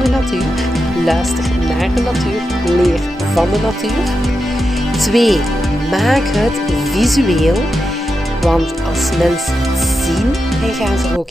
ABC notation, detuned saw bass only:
X:1
M:4/4
L:1/16
Q:1/4=86
K:G
V:1 name="Detuned saw bass" clef=bass
C,, z G,,, C,, C,, z C,, C,, C,, C,, C,, C,, C,, z C,, C,, | G,,, z G,, G,,, G,,, z G,,, G,,, G,,, G,,, G,,, G,,, G,,, z G,,, D,,, | G,,, z G,, G,,, G,,, z G,,, G,,, G,,, G,,, G,,, G,,, G,,, z G,,, D,,, | C,, z G,,, C,, C,, z C,, C,, C,, C,, C,, C,, C,, z C,, G,,, |]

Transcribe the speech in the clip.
de natuur. Luister naar de natuur, leer van de natuur. 2. Maak het visueel. Want als mensen het zien, dan gaan ze er ook